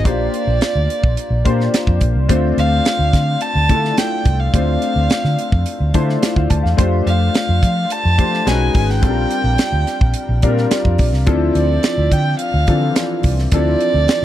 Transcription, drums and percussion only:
0.05 kick loud
0.05 closed hi-hat medium
0.34 closed hi-hat medium
0.61 snare loud
0.61 closed hi-hat medium
0.90 closed hi-hat medium
1.04 kick medium
1.17 closed hi-hat medium
1.45 kick medium
1.45 closed hi-hat medium
1.60 snare soft
1.74 snare medium
1.74 closed hi-hat medium
1.87 kick medium
2.01 kick medium
2.01 closed hi-hat medium
2.29 kick loud
2.29 closed hi-hat medium
2.58 closed hi-hat medium
2.85 snare loud
2.85 closed hi-hat medium
3.13 kick medium
3.13 snare soft
3.13 closed hi-hat medium
3.41 closed hi-hat medium
3.69 kick medium
3.69 closed hi-hat medium
3.85 snare soft
3.98 snare loud
3.98 closed hi-hat medium
4.25 kick medium
4.25 closed hi-hat medium
4.54 kick loud
4.54 closed hi-hat medium
4.82 closed hi-hat medium
5.10 snare medium
5.10 closed hi-hat medium
5.24 snare soft
5.39 closed hi-hat medium
5.52 kick medium
5.66 closed hi-hat medium
5.94 kick medium
5.94 closed hi-hat medium
6.09 snare soft
6.23 snare loud
6.23 closed hi-hat medium
6.36 kick medium
6.50 kick medium
6.50 closed hi-hat medium
6.66 snare soft
6.78 kick loud
6.78 closed hi-hat medium
7.07 closed hi-hat medium
7.34 snare loud
7.34 closed hi-hat medium
7.63 kick medium
7.63 closed hi-hat medium
7.90 closed hi-hat medium
8.18 kick medium
8.18 closed hi-hat medium
8.34 snare soft
8.47 snare loud
8.47 closed hi-hat medium
8.74 kick medium
8.74 open hi-hat medium
8.90 snare soft
9.03 kick loud
9.03 closed hi-hat medium
9.31 closed hi-hat medium
9.58 snare loud
9.58 closed hi-hat medium
9.87 snare soft
9.87 closed hi-hat medium
10.01 kick medium
10.14 closed hi-hat medium
10.42 kick medium
10.42 closed hi-hat medium
10.58 snare soft
10.71 snare loud
10.71 closed hi-hat medium
10.85 kick medium
10.98 kick medium
10.98 open hi-hat medium
11.14 snare soft
11.27 kick loud
11.27 closed hi-hat medium
11.55 closed hi-hat medium
11.83 snare loud
11.83 closed hi-hat medium
12.12 kick medium
12.12 closed hi-hat medium
12.39 closed hi-hat medium
12.67 kick medium
12.67 closed hi-hat medium
12.96 snare loud
12.96 closed hi-hat medium
13.23 kick medium
13.23 open hi-hat medium
13.39 snare soft
13.52 kick loud
13.52 closed hi-hat loud
13.80 closed hi-hat medium
14.08 snare loud
14.08 closed hi-hat medium

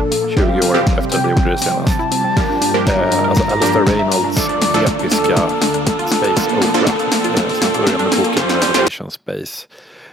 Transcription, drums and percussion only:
0.12 open hi-hat loud
0.37 kick loud
0.37 snare medium
0.62 open hi-hat loud
0.87 kick loud
0.87 snare medium
1.12 open hi-hat loud
1.37 kick loud
1.37 snare medium
1.62 open hi-hat loud
1.87 kick loud
1.87 snare medium
2.12 open hi-hat loud
2.37 kick loud
2.37 snare medium
2.62 open hi-hat loud
2.87 kick loud
2.87 snare medium
3.12 open hi-hat loud
3.37 kick loud
3.37 snare medium
3.49 open hi-hat medium
3.62 open hi-hat loud
3.87 kick loud
3.87 snare medium
4.12 open hi-hat loud
4.37 kick loud
4.37 snare medium
4.37 closed hi-hat medium
4.49 closed hi-hat soft
4.62 snare medium
4.62 open hi-hat loud
4.74 closed hi-hat soft
4.87 kick loud
4.87 snare medium
4.87 closed hi-hat medium
4.99 closed hi-hat soft
5.12 snare medium
5.12 open hi-hat loud
5.24 closed hi-hat soft
5.37 kick loud
5.37 snare medium
5.37 closed hi-hat medium
5.49 closed hi-hat soft
5.62 snare medium
5.62 open hi-hat loud
5.74 closed hi-hat soft
5.87 kick loud
5.87 snare medium
5.87 closed hi-hat medium
5.99 closed hi-hat soft
6.12 snare medium
6.12 open hi-hat loud
6.24 closed hi-hat soft
6.37 kick loud
6.37 snare medium
6.37 closed hi-hat medium
6.49 closed hi-hat soft
6.62 snare medium
6.62 open hi-hat loud
6.74 closed hi-hat soft
6.87 kick loud
6.87 snare medium
6.87 closed hi-hat medium
6.99 closed hi-hat soft
7.12 snare medium
7.12 open hi-hat loud
7.24 closed hi-hat soft
7.37 kick loud
7.37 snare medium
7.37 closed hi-hat medium
7.49 open hi-hat medium
7.62 snare medium
7.62 open hi-hat loud
7.74 closed hi-hat soft
7.87 kick loud
7.87 snare medium
7.87 closed hi-hat medium
7.99 closed hi-hat soft
8.12 snare medium
8.12 open hi-hat loud
8.24 closed hi-hat soft
8.37 kick loud
8.37 snare medium
8.37 closed hi-hat medium
8.49 snare medium
8.49 closed hi-hat soft
8.62 snare medium
8.62 open hi-hat loud
8.74 snare medium
8.74 closed hi-hat soft

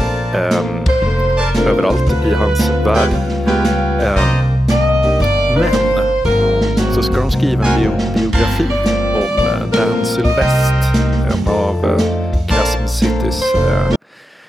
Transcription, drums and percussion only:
0.51 snare medium
0.51 closed hi-hat medium
0.86 kick medium
0.86 ride medium
1.54 snare medium
1.54 closed hi-hat soft
1.90 open hi-hat soft
2.06 kick soft
2.06 open hi-hat soft
2.59 snare medium
2.59 closed hi-hat medium
2.95 open hi-hat soft
3.11 kick soft
3.11 open hi-hat soft
3.29 snare soft
3.47 snare soft
3.65 snare medium
3.65 closed hi-hat soft
4.00 open hi-hat soft
4.16 kick soft
4.16 open hi-hat soft
4.68 snare medium
4.68 closed hi-hat medium
5.03 open hi-hat soft
5.20 kick soft
5.20 open hi-hat soft
5.73 snare medium
5.73 closed hi-hat soft
6.25 kick soft
6.25 open hi-hat soft
6.61 snare medium
6.77 snare medium
6.77 closed hi-hat medium
7.13 open hi-hat soft
7.29 kick soft
7.29 open hi-hat soft
7.64 snare medium
7.99 snare medium
8.16 snare medium
8.33 kick medium
8.33 crash medium
8.86 snare medium
8.86 closed hi-hat soft
9.21 open hi-hat soft
9.38 kick soft
9.38 open hi-hat soft
9.74 snare medium
9.74 ride medium
10.25 kick soft
10.25 open hi-hat soft
10.41 kick soft
10.41 open hi-hat soft
10.94 snare medium
10.94 closed hi-hat medium
11.12 snare soft
11.29 snare soft
11.29 open hi-hat soft
11.46 kick soft
11.46 open hi-hat soft
11.99 snare medium
11.99 closed hi-hat medium
12.33 kick soft
12.33 open hi-hat soft
12.50 kick soft
12.50 open hi-hat soft
13.02 snare medium
13.02 closed hi-hat medium
13.37 open hi-hat soft
13.55 kick soft
13.55 open hi-hat soft
13.90 snare soft

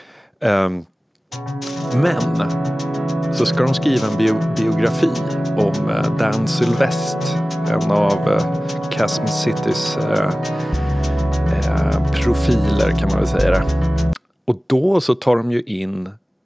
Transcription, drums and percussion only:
1.32 cabasa soft
1.47 cabasa soft
1.62 cabasa medium
1.66 cabasa soft
1.69 cabasa soft
1.72 cabasa soft
1.76 cabasa soft
1.80 cabasa soft
1.83 cabasa soft
1.87 cabasa soft
1.91 cabasa soft
2.05 cabasa soft
2.20 cabasa medium
2.35 cabasa soft
2.50 cabasa soft
2.65 cabasa soft
2.79 cabasa medium
2.94 cabasa soft
3.08 cabasa soft
3.23 cabasa soft
3.38 cabasa medium
3.53 cabasa soft
3.67 cabasa soft
3.82 cabasa soft
3.96 cabasa medium
3.98 cabasa medium
4.01 cabasa soft
4.04 cabasa soft
4.07 cabasa soft
4.09 cabasa soft
4.12 cabasa soft
4.27 cabasa soft
4.41 cabasa soft
4.56 cabasa medium
4.71 cabasa soft
4.86 cabasa soft
5.00 cabasa soft
5.15 cabasa medium
5.30 cabasa soft
5.45 cabasa soft
5.60 cabasa soft
5.74 cabasa medium
6.04 cabasa soft
6.18 cabasa soft
6.33 cabasa medium
6.48 cabasa soft
6.51 cabasa soft
6.55 cabasa soft
6.59 cabasa soft
6.62 cabasa soft
6.66 cabasa soft
6.69 cabasa soft
6.73 cabasa soft
6.77 cabasa soft
6.91 cabasa medium
7.06 cabasa soft
7.21 cabasa soft
7.36 cabasa soft
7.51 cabasa medium
7.66 cabasa soft
7.81 cabasa soft
7.95 cabasa soft
8.10 cabasa medium
8.39 cabasa soft
8.54 cabasa soft
8.69 cabasa medium
8.83 cabasa soft
8.98 cabasa soft
9.12 cabasa soft
9.27 cabasa medium
9.41 cabasa soft
9.56 cabasa soft
9.71 cabasa soft
9.85 cabasa medium
10.01 cabasa soft
10.16 cabasa soft
10.30 cabasa soft
10.45 cabasa medium
10.60 cabasa soft
10.74 cabasa soft
10.89 cabasa soft
11.03 cabasa medium
11.18 cabasa soft
11.33 cabasa soft
11.48 cabasa soft
11.62 cabasa medium
11.77 cabasa soft
11.92 cabasa soft
12.07 cabasa soft
12.21 cabasa medium
12.36 cabasa soft
12.51 cabasa soft
12.65 cabasa soft
12.70 cabasa soft
12.75 cabasa soft
12.79 cabasa medium
12.89 cabasa soft
12.95 cabasa soft
13.10 cabasa soft
13.25 cabasa soft
13.39 cabasa medium
13.54 cabasa soft
13.69 cabasa soft
13.83 cabasa soft
13.98 cabasa medium

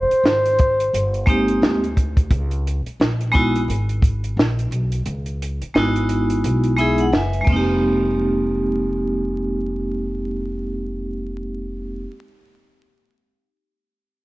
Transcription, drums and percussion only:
0.11 closed hi-hat medium
0.26 snare loud
0.46 closed hi-hat medium
0.59 kick loud
0.59 closed hi-hat medium
0.80 closed hi-hat medium
0.94 closed hi-hat loud
1.14 closed hi-hat soft
1.27 kick loud
1.27 closed hi-hat medium
1.48 closed hi-hat soft
1.63 snare loud
1.84 closed hi-hat soft
1.97 kick medium
1.97 closed hi-hat medium
2.17 kick medium
2.17 closed hi-hat medium
2.31 kick loud
2.31 closed hi-hat medium
2.51 closed hi-hat soft
2.67 closed hi-hat medium
2.86 closed hi-hat medium
3.01 snare loud
3.21 closed hi-hat soft
3.34 kick loud
3.34 closed hi-hat medium
3.56 closed hi-hat medium
3.70 closed hi-hat loud
3.89 closed hi-hat soft
4.02 kick loud
4.02 closed hi-hat medium
4.24 closed hi-hat soft
4.39 snare loud
4.59 closed hi-hat soft
4.72 closed hi-hat medium
4.92 closed hi-hat medium
5.06 closed hi-hat medium
5.26 closed hi-hat soft
5.42 closed hi-hat medium
5.62 closed hi-hat medium
5.76 snare loud
5.96 closed hi-hat medium
6.09 closed hi-hat medium
6.30 closed hi-hat medium
6.44 closed hi-hat loud
6.64 closed hi-hat soft
6.78 closed hi-hat medium
6.98 closed hi-hat soft
7.13 snare loud
7.33 closed hi-hat soft
7.47 kick loud
7.47 crash medium

